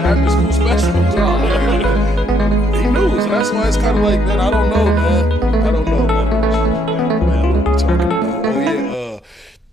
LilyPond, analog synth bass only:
\new Staff \with { instrumentName = "Analog synth bass" } { \clef bass \time 4/4 \key gis \phrygian \tempo 4 = 134 cis,4 cis,4 eis,8 gis,,4. | gis,,4 gis,,2 r4 | gis,,4 gis,,4 b,,8 dis,4. | a,,4 a,,2 r4 |
cis,4 cis,4 r2 | }